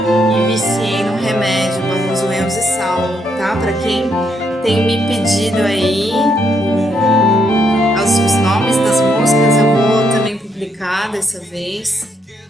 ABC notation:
X:1
M:2/4
L:1/8
Q:1/4=105
K:F
V:1 name="Violin"
a g f d | e2 g e | f2 e d | c g a f |
g2 f e | d a g z | a2 g f | g2 g e |
f2 e2 |]
V:2 name="Violin"
c c G G | G G G G | z A2 A | G G F F |
D D2 D | z D D D | E2 F2 | G2 E2 |
F2 G2 |]
V:3 name="Viola"
F F D D | C C D C | z C2 C | C C C C |
B, B,2 B, | z A, B, B, | C G, A,2 | B, B, C2 |
A,2 B,2 |]
V:4 name="Cello" clef=bass
A,,2 B,,2 | C,2 C,2 | F,,2 F,,2 | E,,2 F,,2 |
G,,2 G,,2 | ^F,,2 G,,2 | A,,2 D,,2 | G,,2 C,2 |
D,2 C,2 |]